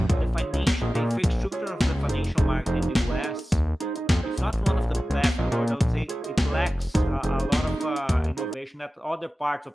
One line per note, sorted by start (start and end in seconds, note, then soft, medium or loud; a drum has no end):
0.09 0.43 A#1 medium
0.09 0.27 F4 medium
0.09 0.24 G#4 loud
0.09 0.23 C#5 medium
0.09 kick loud
0.09 closed hi-hat medium
0.24 muted clean electric guitar stroke soft
0.38 0.52 F4 medium
0.38 0.52 G#4 medium
0.38 0.52 C#5 medium
0.38 closed hi-hat medium
0.53 0.64 C#2 medium
0.53 0.65 F4 soft
0.53 0.66 G#4 soft
0.53 0.65 C#5 medium
0.53 closed hi-hat medium
0.67 kick loud
0.67 snare loud
0.67 closed hi-hat medium
0.81 0.92 A#1 medium
0.81 0.93 F4 medium
0.81 0.94 G#4 medium
0.81 0.95 D#5 medium
0.94 1.17 A#2 medium
0.94 1.09 F4 medium
0.94 1.09 G#4 medium
0.94 1.09 D#5 medium
0.94 closed hi-hat medium
1.10 muted clean electric guitar stroke soft
1.10 closed hi-hat soft
1.23 1.46 A#1 medium
1.23 muted clean electric guitar stroke soft
1.23 kick loud
1.23 closed hi-hat medium
1.39 muted clean electric guitar stroke medium
1.52 1.67 F4 medium
1.52 1.66 G#4 medium
1.52 1.66 C#5 medium
1.52 closed hi-hat medium
1.67 1.80 F4 soft
1.67 1.80 G#4 medium
1.67 1.80 D#5 medium
1.67 closed hi-hat soft
1.81 2.11 C#2 medium
1.81 kick loud
1.81 snare loud
1.81 closed hi-hat medium
1.95 muted clean electric guitar stroke soft
2.08 2.31 F1 medium
2.08 2.27 D#4 medium
2.08 2.24 G#4 medium
2.08 2.23 C5 medium
2.08 closed hi-hat medium
2.24 muted clean electric guitar stroke soft
2.24 closed hi-hat medium
2.37 2.60 F1 loud
2.37 2.55 D#4 medium
2.37 2.53 G#4 medium
2.37 2.52 C5 medium
2.37 kick loud
2.37 closed hi-hat medium
2.53 muted clean electric guitar stroke soft
2.66 2.89 F1 loud
2.66 2.80 D#4 medium
2.66 2.80 G#4 medium
2.66 2.79 C5 medium
2.66 closed hi-hat medium
2.81 2.93 D#4 medium
2.81 2.94 G#4 medium
2.81 2.94 C5 medium
2.81 closed hi-hat medium
2.95 3.17 F1 medium
2.95 muted clean electric guitar stroke soft
2.95 kick loud
2.95 snare loud
2.95 closed hi-hat medium
3.09 3.22 D#4 medium
3.09 3.23 G#4 medium
3.09 3.24 D#5 medium
3.23 3.38 D#4 medium
3.23 3.38 G#4 medium
3.23 3.38 D#5 medium
3.23 closed hi-hat medium
3.39 muted clean electric guitar stroke soft
3.39 closed hi-hat soft
3.52 3.74 D#2 medium
3.52 muted clean electric guitar stroke soft
3.52 kick loud
3.52 closed hi-hat loud
3.67 muted clean electric guitar stroke soft
3.80 3.96 D#4 medium
3.80 3.95 G#4 medium
3.80 3.95 C5 medium
3.80 closed hi-hat medium
3.95 4.07 D#4 soft
3.95 4.08 G#4 medium
3.95 4.08 D#5 soft
3.95 closed hi-hat soft
4.09 4.21 F2 medium
4.09 muted clean electric guitar stroke soft
4.09 kick loud
4.09 snare loud
4.09 closed hi-hat medium
4.23 4.36 D#4 medium
4.23 4.37 G#4 medium
4.23 4.38 C5 medium
4.37 4.50 C2 medium
4.37 muted clean electric guitar stroke soft
4.37 closed hi-hat medium
4.52 4.64 A1 medium
4.52 muted clean electric guitar stroke soft
4.52 closed hi-hat soft
4.66 5.00 A#1 loud
4.66 4.84 F4 medium
4.66 4.81 G#4 medium
4.66 4.80 C#5 medium
4.66 kick loud
4.66 closed hi-hat medium
4.81 muted clean electric guitar stroke medium
4.94 5.09 F4 medium
4.94 5.09 G#4 medium
4.94 5.09 C#5 medium
4.94 closed hi-hat medium
5.10 5.20 C#2 medium
5.10 5.22 F4 soft
5.10 5.23 G#4 medium
5.10 5.23 C#5 medium
5.10 closed hi-hat soft
5.24 muted clean electric guitar stroke soft
5.24 kick loud
5.24 snare loud
5.24 closed hi-hat medium
5.38 5.49 A#1 loud
5.38 5.51 F4 medium
5.38 5.52 G#4 medium
5.38 5.52 D#5 medium
5.52 5.74 A#2 loud
5.52 5.66 F4 medium
5.52 5.67 G#4 medium
5.52 5.66 D#5 medium
5.52 closed hi-hat medium
5.67 muted clean electric guitar stroke soft
5.67 closed hi-hat medium
5.80 6.03 A#1 medium
5.80 muted clean electric guitar stroke soft
5.80 kick loud
5.80 closed hi-hat medium
5.95 muted clean electric guitar stroke soft
6.08 6.25 F4 medium
6.08 6.24 G#4 medium
6.08 6.23 C#5 medium
6.08 closed hi-hat medium
6.24 6.36 F4 medium
6.24 6.37 G#4 medium
6.24 6.37 D#5 medium
6.24 closed hi-hat soft
6.37 6.68 C#2 medium
6.37 muted clean electric guitar stroke soft
6.37 kick loud
6.37 snare loud
6.37 closed hi-hat medium
6.52 6.65 F4 medium
6.52 6.65 G#4 medium
6.52 6.67 C#5 medium
6.66 6.88 F1 medium
6.66 muted clean electric guitar stroke soft
6.66 closed hi-hat medium
6.81 muted clean electric guitar stroke soft
6.81 closed hi-hat soft
6.94 7.17 F1 loud
6.94 7.12 D#4 medium
6.94 7.10 G#4 medium
6.94 7.08 C5 loud
6.94 kick loud
6.94 closed hi-hat medium
7.10 muted clean electric guitar stroke soft
7.23 7.46 F1 medium
7.23 7.37 D#4 medium
7.23 7.38 G#4 medium
7.23 7.37 C5 medium
7.23 closed hi-hat medium
7.38 7.50 D#4 soft
7.38 7.51 G#4 medium
7.38 7.51 C5 medium
7.38 closed hi-hat soft
7.52 7.74 F1 medium
7.52 muted clean electric guitar stroke soft
7.52 kick loud
7.52 snare loud
7.52 closed hi-hat medium
7.66 7.79 D#4 medium
7.66 7.80 G#4 medium
7.66 7.81 D#5 medium
7.66 closed hi-hat soft
7.80 7.95 D#4 medium
7.80 7.95 G#4 medium
7.80 7.95 D#5 medium
7.80 closed hi-hat medium
7.95 muted clean electric guitar stroke soft
7.95 closed hi-hat medium
8.09 8.31 D#2 medium
8.09 muted clean electric guitar stroke soft
8.09 kick loud
8.09 closed hi-hat medium
8.24 muted clean electric guitar stroke medium
8.24 closed hi-hat soft
8.37 8.53 D#4 medium
8.37 8.52 G#4 medium
8.37 8.52 C5 medium
8.37 closed hi-hat medium